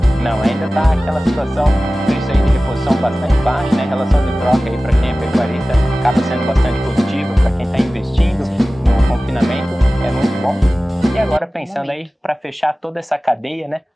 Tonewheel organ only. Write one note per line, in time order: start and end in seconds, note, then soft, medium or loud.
0.02 0.67 G3 medium
0.02 0.67 C4 soft
0.02 0.68 E4 medium
0.71 0.83 G3 soft
0.71 0.83 C4 soft
0.71 0.86 D#4 medium
0.71 0.84 E4 soft
0.89 1.00 G4 medium
0.98 1.02 A4 medium
1.02 1.40 A#4 medium
1.43 1.54 G4 medium
1.56 1.67 D#4 medium
1.66 3.25 G3 medium
1.66 2.47 C4 medium
1.66 3.26 E4 medium
3.28 4.39 G3 soft
3.28 3.45 C4 soft
3.28 3.31 C#4 medium
3.28 3.86 E4 medium
3.32 3.44 D4 medium
3.46 3.58 C4 medium
3.61 3.85 D4 medium
3.87 4.12 E4 medium
4.16 4.40 G4 medium
4.40 4.51 G3 medium
4.40 4.92 C4 medium
4.40 4.51 E4 soft
4.92 6.51 G3 medium
4.92 6.52 C4 medium
4.92 6.52 E4 medium
5.77 5.88 D#4 medium
5.90 6.02 G4 medium
6.05 6.16 A#4 medium
6.18 6.30 D#5 medium
6.31 7.48 G4 medium
6.31 7.48 C5 medium
6.56 6.87 G3 medium
6.56 6.87 C4 soft
6.56 6.87 E4 medium
8.87 9.10 G3 medium
8.87 9.10 C4 soft
8.87 9.10 E4 medium
9.02 9.14 D#4 medium
9.15 9.27 G4 medium
9.28 9.41 A#4 medium
9.40 9.65 G3 soft
9.40 9.65 C4 soft
9.40 9.65 E4 soft
9.40 9.55 D#5 medium
9.55 10.73 C5 medium
9.79 10.45 G3 medium
9.79 10.45 C4 soft
9.79 10.45 E4 medium
11.02 11.05 B4 medium
11.06 11.17 G4 medium
11.06 11.17 C5 medium
11.18 11.30 G4 medium
11.18 11.31 C5 medium
11.31 11.37 G4 medium
11.31 11.37 C5 medium